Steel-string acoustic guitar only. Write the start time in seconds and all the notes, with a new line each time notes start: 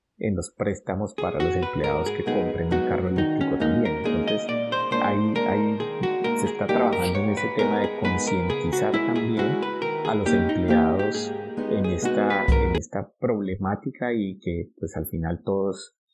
1.81 G#2
2.26 F#3 G#3 B3 D#4
2.71 F#3 G#3 B3 D#4
3.16 D#3
3.60 G#3 A#3 C#4 D#4
4.04 G#3 A#3 C#4 D#4
4.48 A#2
4.91 G#3 A#3 D4 F4
5.35 G#3 A#3 D4 F4
5.80 D#3
6.24 G#3 A#3 D#4 G#4
6.68 G3 A#3 D#4 G4
7.14 G#2
7.60 G#3 B3 D#4 G#4
8.04 G#3 B3 D#4 G#4
8.49 C#3
8.93 G#3 C#4 E4 G#4
9.37 G#3 C#4 E4 G#4
9.81 D#3
10.25 A#3 C#4 D#4 G4
10.68 A#3 C#4 D#4 G4
11.13 G#2
11.57 G#3 B3 D#4 F#4
12.02 G#3 B3 D#4 F#4
12.48 G#2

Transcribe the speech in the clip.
en los préstamos para los empleados que compren un carro eléctrico también. Entonces, ahí, ahí se está trabajando en ese tema de concientizar también a los empleados en esta, en esta problemática y que pues al final todos